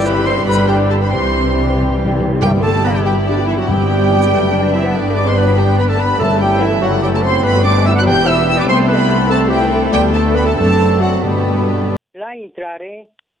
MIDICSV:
0, 0, Header, 1, 9, 480
1, 0, Start_track
1, 0, Key_signature, 1, "major"
1, 0, Tempo, 426136
1, 1262, Time_signature, 6, 3, 24, 8
1, 5102, Tempo, 415512
1, 11342, Tempo, 436999
1, 13578, End_track
2, 0, Start_track
2, 0, Title_t, "Violin section"
2, 0, Program_c, 0, 48
2, 66, Note_on_c, 0, 83, 75
2, 296, Note_off_c, 0, 83, 0
2, 298, Note_on_c, 0, 84, 83
2, 525, Note_on_c, 0, 83, 90
2, 537, Note_off_c, 0, 84, 0
2, 766, Note_off_c, 0, 83, 0
2, 766, Note_on_c, 0, 79, 74
2, 856, Note_off_c, 0, 79, 0
2, 1013, Note_on_c, 0, 81, 70
2, 1063, Note_off_c, 0, 81, 0
2, 1152, Note_on_c, 0, 83, 67
2, 1257, Note_on_c, 0, 84, 71
2, 1265, Note_off_c, 0, 83, 0
2, 1978, Note_off_c, 0, 84, 0
2, 2717, Note_on_c, 0, 79, 93
2, 2807, Note_off_c, 0, 79, 0
2, 2959, Note_on_c, 0, 81, 79
2, 3191, Note_off_c, 0, 81, 0
2, 3204, Note_on_c, 0, 83, 78
2, 3319, Note_off_c, 0, 83, 0
2, 3322, Note_on_c, 0, 79, 66
2, 3368, Note_off_c, 0, 79, 0
2, 3441, Note_on_c, 0, 79, 80
2, 3531, Note_off_c, 0, 79, 0
2, 3671, Note_on_c, 0, 74, 77
2, 3906, Note_off_c, 0, 74, 0
2, 3916, Note_on_c, 0, 76, 74
2, 3963, Note_off_c, 0, 76, 0
2, 4045, Note_on_c, 0, 78, 75
2, 4148, Note_on_c, 0, 79, 90
2, 4155, Note_off_c, 0, 78, 0
2, 5342, Note_off_c, 0, 79, 0
2, 5343, Note_on_c, 0, 76, 73
2, 5580, Note_off_c, 0, 76, 0
2, 5583, Note_on_c, 0, 74, 68
2, 5824, Note_off_c, 0, 74, 0
2, 5829, Note_on_c, 0, 86, 75
2, 5948, Note_off_c, 0, 86, 0
2, 5956, Note_on_c, 0, 84, 72
2, 6064, Note_on_c, 0, 83, 82
2, 6072, Note_off_c, 0, 84, 0
2, 6309, Note_off_c, 0, 83, 0
2, 6309, Note_on_c, 0, 79, 82
2, 6553, Note_off_c, 0, 79, 0
2, 6553, Note_on_c, 0, 83, 87
2, 6601, Note_off_c, 0, 83, 0
2, 6682, Note_on_c, 0, 81, 71
2, 6796, Note_off_c, 0, 81, 0
2, 6800, Note_on_c, 0, 83, 82
2, 7031, Note_on_c, 0, 81, 90
2, 7037, Note_off_c, 0, 83, 0
2, 7271, Note_on_c, 0, 79, 81
2, 7272, Note_off_c, 0, 81, 0
2, 7506, Note_off_c, 0, 79, 0
2, 7514, Note_on_c, 0, 76, 81
2, 7752, Note_on_c, 0, 78, 87
2, 7753, Note_off_c, 0, 76, 0
2, 7991, Note_off_c, 0, 78, 0
2, 7994, Note_on_c, 0, 79, 83
2, 8041, Note_off_c, 0, 79, 0
2, 8120, Note_on_c, 0, 81, 82
2, 8166, Note_off_c, 0, 81, 0
2, 8237, Note_on_c, 0, 84, 84
2, 8466, Note_off_c, 0, 84, 0
2, 8475, Note_on_c, 0, 83, 99
2, 8704, Note_off_c, 0, 83, 0
2, 8713, Note_on_c, 0, 86, 84
2, 8945, Note_off_c, 0, 86, 0
2, 8950, Note_on_c, 0, 88, 82
2, 8998, Note_off_c, 0, 88, 0
2, 9085, Note_on_c, 0, 90, 79
2, 9130, Note_off_c, 0, 90, 0
2, 9201, Note_on_c, 0, 91, 93
2, 9429, Note_off_c, 0, 91, 0
2, 9429, Note_on_c, 0, 88, 92
2, 9658, Note_off_c, 0, 88, 0
2, 9672, Note_on_c, 0, 88, 90
2, 9785, Note_off_c, 0, 88, 0
2, 9799, Note_on_c, 0, 86, 88
2, 9843, Note_off_c, 0, 86, 0
2, 9901, Note_on_c, 0, 84, 108
2, 9993, Note_off_c, 0, 84, 0
2, 10145, Note_on_c, 0, 83, 95
2, 10607, Note_off_c, 0, 83, 0
2, 10615, Note_on_c, 0, 81, 95
2, 10708, Note_off_c, 0, 81, 0
2, 10852, Note_on_c, 0, 79, 81
2, 11091, Note_off_c, 0, 79, 0
2, 11341, Note_on_c, 0, 79, 105
2, 11429, Note_off_c, 0, 79, 0
2, 11567, Note_on_c, 0, 81, 83
2, 11655, Note_off_c, 0, 81, 0
2, 11806, Note_on_c, 0, 83, 84
2, 11923, Note_off_c, 0, 83, 0
2, 11932, Note_on_c, 0, 81, 72
2, 12030, Note_off_c, 0, 81, 0
2, 12043, Note_on_c, 0, 81, 93
2, 12517, Note_off_c, 0, 81, 0
2, 12524, Note_on_c, 0, 78, 72
2, 12764, Note_on_c, 0, 71, 80
2, 12765, Note_off_c, 0, 78, 0
2, 13578, Note_off_c, 0, 71, 0
2, 13578, End_track
3, 0, Start_track
3, 0, Title_t, "Clarinet"
3, 0, Program_c, 1, 71
3, 65, Note_on_c, 1, 71, 70
3, 292, Note_off_c, 1, 71, 0
3, 298, Note_on_c, 1, 72, 70
3, 406, Note_off_c, 1, 72, 0
3, 546, Note_on_c, 1, 71, 79
3, 777, Note_on_c, 1, 67, 65
3, 794, Note_off_c, 1, 71, 0
3, 1027, Note_on_c, 1, 69, 56
3, 1044, Note_off_c, 1, 67, 0
3, 1142, Note_on_c, 1, 71, 54
3, 1159, Note_off_c, 1, 69, 0
3, 1263, Note_off_c, 1, 71, 0
3, 1270, Note_on_c, 1, 72, 56
3, 1984, Note_off_c, 1, 72, 0
3, 2718, Note_on_c, 1, 67, 71
3, 2826, Note_off_c, 1, 67, 0
3, 2955, Note_on_c, 1, 69, 72
3, 3189, Note_off_c, 1, 69, 0
3, 3206, Note_on_c, 1, 71, 71
3, 3257, Note_off_c, 1, 71, 0
3, 3322, Note_on_c, 1, 67, 64
3, 3435, Note_off_c, 1, 67, 0
3, 3449, Note_on_c, 1, 67, 67
3, 3553, Note_off_c, 1, 67, 0
3, 3667, Note_on_c, 1, 62, 64
3, 3911, Note_on_c, 1, 64, 64
3, 3928, Note_off_c, 1, 62, 0
3, 4039, Note_on_c, 1, 66, 63
3, 4056, Note_off_c, 1, 64, 0
3, 4154, Note_off_c, 1, 66, 0
3, 4164, Note_on_c, 1, 67, 72
3, 5357, Note_on_c, 1, 64, 62
3, 5374, Note_off_c, 1, 67, 0
3, 5577, Note_off_c, 1, 64, 0
3, 5584, Note_on_c, 1, 62, 56
3, 5820, Note_off_c, 1, 62, 0
3, 5831, Note_on_c, 1, 74, 69
3, 5959, Note_on_c, 1, 72, 60
3, 5976, Note_off_c, 1, 74, 0
3, 6070, Note_off_c, 1, 72, 0
3, 6077, Note_on_c, 1, 71, 71
3, 6311, Note_on_c, 1, 67, 72
3, 6328, Note_off_c, 1, 71, 0
3, 6543, Note_off_c, 1, 67, 0
3, 6550, Note_on_c, 1, 71, 69
3, 6671, Note_on_c, 1, 69, 59
3, 6689, Note_off_c, 1, 71, 0
3, 6786, Note_on_c, 1, 71, 66
3, 6804, Note_off_c, 1, 69, 0
3, 7018, Note_off_c, 1, 71, 0
3, 7025, Note_on_c, 1, 69, 74
3, 7135, Note_off_c, 1, 69, 0
3, 7273, Note_on_c, 1, 67, 69
3, 7501, Note_off_c, 1, 67, 0
3, 7508, Note_on_c, 1, 64, 70
3, 7739, Note_off_c, 1, 64, 0
3, 7746, Note_on_c, 1, 66, 75
3, 7855, Note_off_c, 1, 66, 0
3, 7979, Note_on_c, 1, 67, 72
3, 8036, Note_off_c, 1, 67, 0
3, 8099, Note_on_c, 1, 69, 65
3, 8220, Note_on_c, 1, 72, 70
3, 8238, Note_off_c, 1, 69, 0
3, 8459, Note_on_c, 1, 71, 77
3, 8476, Note_off_c, 1, 72, 0
3, 8695, Note_off_c, 1, 71, 0
3, 8702, Note_on_c, 1, 74, 79
3, 8939, Note_off_c, 1, 74, 0
3, 8946, Note_on_c, 1, 76, 77
3, 9000, Note_off_c, 1, 76, 0
3, 9059, Note_on_c, 1, 78, 76
3, 9115, Note_off_c, 1, 78, 0
3, 9188, Note_on_c, 1, 79, 87
3, 9419, Note_on_c, 1, 76, 78
3, 9436, Note_off_c, 1, 79, 0
3, 9647, Note_off_c, 1, 76, 0
3, 9654, Note_on_c, 1, 76, 75
3, 9777, Note_on_c, 1, 74, 73
3, 9795, Note_off_c, 1, 76, 0
3, 9899, Note_off_c, 1, 74, 0
3, 9907, Note_on_c, 1, 72, 79
3, 10122, Note_off_c, 1, 72, 0
3, 10129, Note_on_c, 1, 71, 82
3, 10599, Note_off_c, 1, 71, 0
3, 10604, Note_on_c, 1, 69, 82
3, 10834, Note_off_c, 1, 69, 0
3, 10841, Note_on_c, 1, 67, 70
3, 10953, Note_off_c, 1, 67, 0
3, 11342, Note_on_c, 1, 67, 76
3, 11446, Note_off_c, 1, 67, 0
3, 11569, Note_on_c, 1, 69, 75
3, 11799, Note_on_c, 1, 71, 76
3, 11816, Note_off_c, 1, 69, 0
3, 11913, Note_off_c, 1, 71, 0
3, 11920, Note_on_c, 1, 69, 70
3, 11975, Note_off_c, 1, 69, 0
3, 12043, Note_on_c, 1, 69, 79
3, 12524, Note_on_c, 1, 66, 67
3, 12541, Note_off_c, 1, 69, 0
3, 12770, Note_on_c, 1, 59, 58
3, 12786, Note_off_c, 1, 66, 0
3, 13578, Note_off_c, 1, 59, 0
3, 13578, End_track
4, 0, Start_track
4, 0, Title_t, "Violin section"
4, 0, Program_c, 2, 48
4, 0, Note_on_c, 2, 60, 60
4, 0, Note_on_c, 2, 67, 62
4, 488, Note_off_c, 2, 67, 0
4, 490, Note_off_c, 2, 60, 0
4, 530, Note_on_c, 2, 67, 64
4, 531, Note_on_c, 2, 62, 59
4, 1235, Note_off_c, 2, 67, 0
4, 1247, Note_on_c, 2, 60, 52
4, 1249, Note_on_c, 2, 67, 54
4, 1258, Note_off_c, 2, 62, 0
4, 2463, Note_off_c, 2, 67, 0
4, 2487, Note_off_c, 2, 60, 0
4, 2733, Note_on_c, 2, 67, 57
4, 2734, Note_on_c, 2, 64, 62
4, 4110, Note_off_c, 2, 67, 0
4, 4161, Note_on_c, 2, 67, 58
4, 4824, Note_off_c, 2, 64, 0
4, 4856, Note_off_c, 2, 67, 0
4, 4875, Note_on_c, 2, 62, 61
4, 4876, Note_on_c, 2, 71, 61
4, 7041, Note_off_c, 2, 62, 0
4, 7041, Note_off_c, 2, 71, 0
4, 7048, Note_on_c, 2, 61, 61
4, 7049, Note_on_c, 2, 69, 53
4, 7748, Note_off_c, 2, 69, 0
4, 7762, Note_on_c, 2, 69, 63
4, 8445, Note_off_c, 2, 61, 0
4, 8458, Note_off_c, 2, 69, 0
4, 8470, Note_on_c, 2, 62, 61
4, 8476, Note_on_c, 2, 67, 64
4, 9176, Note_off_c, 2, 67, 0
4, 9190, Note_on_c, 2, 67, 64
4, 9875, Note_off_c, 2, 62, 0
4, 9890, Note_off_c, 2, 67, 0
4, 9893, Note_on_c, 2, 64, 62
4, 9896, Note_on_c, 2, 69, 66
4, 10595, Note_off_c, 2, 64, 0
4, 10618, Note_on_c, 2, 64, 68
4, 11328, Note_off_c, 2, 64, 0
4, 11344, Note_on_c, 2, 62, 62
4, 12037, Note_off_c, 2, 62, 0
4, 12051, Note_on_c, 2, 62, 58
4, 12748, Note_off_c, 2, 62, 0
4, 12761, Note_on_c, 2, 62, 52
4, 12768, Note_on_c, 2, 67, 57
4, 12769, Note_off_c, 2, 69, 0
4, 13578, Note_off_c, 2, 62, 0
4, 13578, Note_off_c, 2, 67, 0
4, 13578, End_track
5, 0, Start_track
5, 0, Title_t, "Viola section"
5, 0, Program_c, 3, 48
5, 0, Note_on_c, 3, 52, 66
5, 0, Note_on_c, 3, 55, 63
5, 488, Note_off_c, 3, 52, 0
5, 489, Note_off_c, 3, 55, 0
5, 530, Note_on_c, 3, 55, 65
5, 532, Note_on_c, 3, 50, 60
5, 1244, Note_off_c, 3, 55, 0
5, 1256, Note_on_c, 3, 55, 55
5, 1257, Note_on_c, 3, 52, 53
5, 1259, Note_off_c, 3, 50, 0
5, 2466, Note_off_c, 3, 55, 0
5, 2467, Note_off_c, 3, 52, 0
5, 2721, Note_on_c, 3, 55, 60
5, 2721, Note_on_c, 3, 59, 58
5, 3388, Note_off_c, 3, 55, 0
5, 3388, Note_off_c, 3, 59, 0
5, 3431, Note_on_c, 3, 59, 56
5, 3434, Note_off_c, 3, 59, 0
5, 3434, Note_on_c, 3, 59, 58
5, 4136, Note_off_c, 3, 59, 0
5, 4150, Note_on_c, 3, 59, 59
5, 4150, Note_on_c, 3, 60, 59
5, 4850, Note_off_c, 3, 59, 0
5, 4850, Note_off_c, 3, 60, 0
5, 4863, Note_on_c, 3, 62, 57
5, 4865, Note_on_c, 3, 57, 64
5, 5086, Note_off_c, 3, 62, 0
5, 5099, Note_on_c, 3, 62, 62
5, 5102, Note_off_c, 3, 57, 0
5, 5337, Note_on_c, 3, 60, 64
5, 5343, Note_off_c, 3, 62, 0
5, 5582, Note_off_c, 3, 60, 0
5, 5583, Note_on_c, 3, 59, 63
5, 7005, Note_off_c, 3, 59, 0
5, 7028, Note_on_c, 3, 57, 64
5, 7030, Note_on_c, 3, 64, 64
5, 8436, Note_off_c, 3, 64, 0
5, 8468, Note_on_c, 3, 59, 63
5, 9140, Note_off_c, 3, 57, 0
5, 9166, Note_off_c, 3, 59, 0
5, 9179, Note_on_c, 3, 59, 67
5, 9894, Note_on_c, 3, 57, 69
5, 10582, Note_off_c, 3, 59, 0
5, 10596, Note_off_c, 3, 57, 0
5, 10609, Note_on_c, 3, 57, 71
5, 10610, Note_on_c, 3, 60, 64
5, 11338, Note_off_c, 3, 60, 0
5, 11338, Note_on_c, 3, 59, 63
5, 12016, Note_off_c, 3, 57, 0
5, 12045, Note_off_c, 3, 59, 0
5, 12048, Note_on_c, 3, 57, 62
5, 12049, Note_on_c, 3, 60, 58
5, 12767, Note_on_c, 3, 55, 54
5, 12767, Note_on_c, 3, 59, 53
5, 12773, Note_off_c, 3, 57, 0
5, 12774, Note_off_c, 3, 60, 0
5, 13437, Note_off_c, 3, 55, 0
5, 13450, Note_off_c, 3, 59, 0
5, 13494, Note_on_c, 3, 55, 62
5, 13578, Note_off_c, 3, 55, 0
5, 13578, End_track
6, 0, Start_track
6, 0, Title_t, "French horn section"
6, 0, Program_c, 4, 60
6, 0, Note_on_c, 4, 55, 81
6, 0, Note_on_c, 4, 64, 67
6, 494, Note_off_c, 4, 64, 0
6, 533, Note_on_c, 4, 62, 65
6, 1215, Note_off_c, 4, 62, 0
6, 1253, Note_on_c, 4, 64, 54
6, 2432, Note_off_c, 4, 64, 0
6, 2437, Note_off_c, 4, 55, 0
6, 2712, Note_on_c, 4, 55, 76
6, 2938, Note_off_c, 4, 55, 0
6, 2951, Note_on_c, 4, 57, 68
6, 3178, Note_on_c, 4, 59, 66
6, 3187, Note_off_c, 4, 57, 0
6, 3291, Note_on_c, 4, 55, 62
6, 3303, Note_off_c, 4, 59, 0
6, 3349, Note_off_c, 4, 55, 0
6, 3412, Note_on_c, 4, 55, 69
6, 3525, Note_off_c, 4, 55, 0
6, 3659, Note_on_c, 4, 50, 61
6, 3900, Note_off_c, 4, 50, 0
6, 3906, Note_on_c, 4, 52, 60
6, 4026, Note_off_c, 4, 52, 0
6, 4030, Note_on_c, 4, 54, 65
6, 4140, Note_on_c, 4, 55, 80
6, 4147, Note_off_c, 4, 54, 0
6, 5332, Note_on_c, 4, 52, 62
6, 5339, Note_off_c, 4, 55, 0
6, 5574, Note_off_c, 4, 52, 0
6, 5584, Note_on_c, 4, 50, 61
6, 5820, Note_off_c, 4, 50, 0
6, 5825, Note_on_c, 4, 62, 71
6, 5933, Note_on_c, 4, 60, 67
6, 5943, Note_off_c, 4, 62, 0
6, 6061, Note_off_c, 4, 60, 0
6, 6066, Note_on_c, 4, 59, 72
6, 6301, Note_on_c, 4, 55, 73
6, 6310, Note_off_c, 4, 59, 0
6, 6544, Note_off_c, 4, 55, 0
6, 6551, Note_on_c, 4, 59, 63
6, 6669, Note_on_c, 4, 57, 62
6, 6671, Note_off_c, 4, 59, 0
6, 6781, Note_on_c, 4, 59, 71
6, 6790, Note_off_c, 4, 57, 0
6, 7022, Note_on_c, 4, 57, 84
6, 7028, Note_off_c, 4, 59, 0
6, 7267, Note_off_c, 4, 57, 0
6, 7268, Note_on_c, 4, 55, 74
6, 7510, Note_off_c, 4, 55, 0
6, 7512, Note_on_c, 4, 52, 68
6, 7747, Note_off_c, 4, 52, 0
6, 7748, Note_on_c, 4, 54, 80
6, 7989, Note_off_c, 4, 54, 0
6, 8002, Note_on_c, 4, 55, 66
6, 8100, Note_on_c, 4, 57, 71
6, 8116, Note_off_c, 4, 55, 0
6, 8225, Note_off_c, 4, 57, 0
6, 8234, Note_on_c, 4, 60, 73
6, 8464, Note_off_c, 4, 60, 0
6, 8472, Note_on_c, 4, 59, 82
6, 8699, Note_on_c, 4, 62, 84
6, 8707, Note_off_c, 4, 59, 0
6, 8942, Note_off_c, 4, 62, 0
6, 8954, Note_on_c, 4, 64, 77
6, 9007, Note_off_c, 4, 64, 0
6, 9085, Note_on_c, 4, 66, 71
6, 9186, Note_on_c, 4, 67, 87
6, 9194, Note_off_c, 4, 66, 0
6, 9415, Note_on_c, 4, 64, 73
6, 9421, Note_off_c, 4, 67, 0
6, 9525, Note_off_c, 4, 64, 0
6, 9673, Note_on_c, 4, 64, 74
6, 9785, Note_off_c, 4, 64, 0
6, 9799, Note_on_c, 4, 62, 71
6, 9849, Note_off_c, 4, 62, 0
6, 9911, Note_on_c, 4, 60, 91
6, 10140, Note_off_c, 4, 60, 0
6, 10155, Note_on_c, 4, 59, 90
6, 10617, Note_on_c, 4, 57, 80
6, 10622, Note_off_c, 4, 59, 0
6, 10855, Note_off_c, 4, 57, 0
6, 10859, Note_on_c, 4, 55, 62
6, 10967, Note_off_c, 4, 55, 0
6, 11332, Note_on_c, 4, 55, 90
6, 11553, Note_off_c, 4, 55, 0
6, 11564, Note_on_c, 4, 57, 89
6, 11804, Note_off_c, 4, 57, 0
6, 11808, Note_on_c, 4, 59, 72
6, 11916, Note_on_c, 4, 57, 65
6, 11927, Note_off_c, 4, 59, 0
6, 12027, Note_off_c, 4, 57, 0
6, 12040, Note_on_c, 4, 57, 77
6, 12513, Note_on_c, 4, 54, 65
6, 12516, Note_off_c, 4, 57, 0
6, 12765, Note_off_c, 4, 54, 0
6, 12765, Note_on_c, 4, 47, 64
6, 13578, Note_off_c, 4, 47, 0
6, 13578, End_track
7, 0, Start_track
7, 0, Title_t, "Timpani"
7, 0, Program_c, 5, 47
7, 1348, Note_on_c, 5, 48, 30
7, 1430, Note_off_c, 5, 48, 0
7, 1442, Note_on_c, 5, 48, 36
7, 1515, Note_off_c, 5, 48, 0
7, 1528, Note_on_c, 5, 48, 36
7, 1599, Note_off_c, 5, 48, 0
7, 1613, Note_on_c, 5, 48, 39
7, 1691, Note_off_c, 5, 48, 0
7, 1781, Note_on_c, 5, 48, 44
7, 1861, Note_off_c, 5, 48, 0
7, 1874, Note_on_c, 5, 48, 43
7, 1954, Note_off_c, 5, 48, 0
7, 1966, Note_on_c, 5, 48, 48
7, 2043, Note_off_c, 5, 48, 0
7, 2055, Note_on_c, 5, 48, 55
7, 2123, Note_off_c, 5, 48, 0
7, 2136, Note_on_c, 5, 48, 55
7, 2210, Note_off_c, 5, 48, 0
7, 2224, Note_on_c, 5, 48, 65
7, 2292, Note_off_c, 5, 48, 0
7, 2305, Note_on_c, 5, 48, 72
7, 2380, Note_off_c, 5, 48, 0
7, 2393, Note_on_c, 5, 48, 68
7, 2468, Note_off_c, 5, 48, 0
7, 2482, Note_on_c, 5, 48, 77
7, 2553, Note_off_c, 5, 48, 0
7, 2566, Note_on_c, 5, 48, 77
7, 2646, Note_off_c, 5, 48, 0
7, 2729, Note_on_c, 5, 43, 83
7, 3392, Note_off_c, 5, 43, 0
7, 4152, Note_on_c, 5, 43, 80
7, 4820, Note_off_c, 5, 43, 0
7, 7037, Note_on_c, 5, 43, 82
7, 7707, Note_off_c, 5, 43, 0
7, 12769, Note_on_c, 5, 43, 68
7, 13455, Note_off_c, 5, 43, 0
7, 13578, End_track
8, 0, Start_track
8, 0, Title_t, "Cello section"
8, 0, Program_c, 6, 48
8, 0, Note_on_c, 6, 43, 69
8, 492, Note_off_c, 6, 43, 0
8, 534, Note_on_c, 6, 43, 61
8, 1246, Note_off_c, 6, 43, 0
8, 1256, Note_on_c, 6, 48, 57
8, 2491, Note_off_c, 6, 48, 0
8, 2714, Note_on_c, 6, 43, 64
8, 4100, Note_off_c, 6, 43, 0
8, 4146, Note_on_c, 6, 43, 62
8, 4848, Note_off_c, 6, 43, 0
8, 4861, Note_on_c, 6, 42, 67
8, 5583, Note_off_c, 6, 42, 0
8, 5583, Note_on_c, 6, 43, 63
8, 7017, Note_off_c, 6, 43, 0
8, 7031, Note_on_c, 6, 43, 67
8, 7735, Note_off_c, 6, 43, 0
8, 7749, Note_on_c, 6, 42, 63
8, 8466, Note_off_c, 6, 42, 0
8, 8466, Note_on_c, 6, 43, 70
8, 9172, Note_off_c, 6, 43, 0
8, 9181, Note_on_c, 6, 40, 71
8, 9899, Note_off_c, 6, 40, 0
8, 9901, Note_on_c, 6, 36, 75
8, 11311, Note_off_c, 6, 36, 0
8, 11335, Note_on_c, 6, 38, 71
8, 12042, Note_on_c, 6, 42, 65
8, 12044, Note_off_c, 6, 38, 0
8, 12769, Note_on_c, 6, 43, 63
8, 12770, Note_off_c, 6, 42, 0
8, 13578, Note_off_c, 6, 43, 0
8, 13578, End_track
9, 0, Start_track
9, 0, Title_t, "Double bass section"
9, 0, Program_c, 7, 48
9, 0, Note_on_c, 7, 31, 66
9, 490, Note_off_c, 7, 31, 0
9, 535, Note_on_c, 7, 31, 60
9, 1246, Note_off_c, 7, 31, 0
9, 1256, Note_on_c, 7, 36, 56
9, 2491, Note_off_c, 7, 36, 0
9, 2721, Note_on_c, 7, 31, 65
9, 4104, Note_off_c, 7, 31, 0
9, 4144, Note_on_c, 7, 31, 61
9, 4847, Note_off_c, 7, 31, 0
9, 4865, Note_on_c, 7, 30, 58
9, 5585, Note_off_c, 7, 30, 0
9, 5590, Note_on_c, 7, 31, 64
9, 7024, Note_off_c, 7, 31, 0
9, 7038, Note_on_c, 7, 31, 65
9, 7739, Note_off_c, 7, 31, 0
9, 7756, Note_on_c, 7, 30, 64
9, 8468, Note_on_c, 7, 31, 69
9, 8469, Note_off_c, 7, 30, 0
9, 9173, Note_off_c, 7, 31, 0
9, 9193, Note_on_c, 7, 28, 69
9, 9904, Note_on_c, 7, 36, 72
9, 9905, Note_off_c, 7, 28, 0
9, 11313, Note_off_c, 7, 36, 0
9, 11346, Note_on_c, 7, 38, 69
9, 12046, Note_on_c, 7, 30, 64
9, 12049, Note_off_c, 7, 38, 0
9, 12772, Note_off_c, 7, 30, 0
9, 12774, Note_on_c, 7, 31, 56
9, 13578, Note_off_c, 7, 31, 0
9, 13578, End_track
0, 0, End_of_file